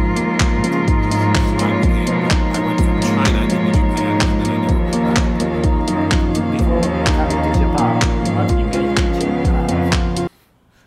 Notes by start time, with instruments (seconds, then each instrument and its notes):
Already playing: cello section G#2, felt piano F3 A#3 D#4, string quartet G#3 F4 A#4
0.16 cello section D#2, felt piano A#3, closed hi-hat
0.40 felt piano F3, kick, clap, closed hi-hat
0.64 cello section C#3, felt piano F3, closed hi-hat
0.88 cello section G#2, felt piano D#4, kick, closed hi-hat
1.11 felt piano D#4, string quartet C#5, closed hi-hat
1.35 felt piano F3, kick, clap, closed hi-hat
1.59 felt piano A#3, closed hi-hat
1.83 felt piano F3, kick, closed hi-hat
2.06 cello section B2, felt piano F3, closed hi-hat
2.31 felt piano D#4, kick, clap, closed hi-hat
2.54 felt piano D#4, closed hi-hat
2.78 cello section G#2, felt piano F3, kick, closed hi-hat
3.02 felt piano A#3, closed hi-hat
3.26 felt piano F3, kick, clap, closed hi-hat
3.50 felt piano F3, closed hi-hat
3.74 felt piano D#4, kick, closed hi-hat
3.97 cello section G#2, felt piano D#4, closed hi-hat
4.21 felt piano F3, kick, clap, closed hi-hat
4.45 felt piano A#3, closed hi-hat
4.69 cello section D#2, string quartet D#3, felt piano F3, kick, closed hi-hat
4.87 string quartet C#4 F5
4.93 felt piano A#3, closed hi-hat
5.16 felt piano F3, kick, clap, closed hi-hat
5.40 felt piano F3, closed hi-hat
5.64 felt piano D#4, kick, closed hi-hat
5.87 cello section F#2, felt piano D#4, closed hi-hat
6.11 felt piano F3, kick, clap, closed hi-hat
6.35 felt piano A#3, closed hi-hat
6.59 cello section D#2, felt piano F3, kick, closed hi-hat
6.83 felt piano F3, closed hi-hat
7.07 felt piano D#4, kick, clap, closed hi-hat
7.30 felt piano D#4, closed hi-hat
7.54 felt piano F3, kick, closed hi-hat
7.78 cello section A#2, felt piano A#3, closed hi-hat
8.02 felt piano F3, kick, clap, closed hi-hat
8.25 cello section G#2, felt piano F3, closed hi-hat
8.49 cello section C#2, string quartet C#3, felt piano F4, kick, closed hi-hat
8.73 felt piano F4, closed hi-hat
8.97 felt piano F3, kick, clap, closed hi-hat
9.21 felt piano B3, closed hi-hat
9.45 felt piano F3, kick, closed hi-hat
9.68 cello section F2, felt piano F3, closed hi-hat
9.92 felt piano F4, kick, clap, closed hi-hat
10.16 felt piano F4, closed hi-hat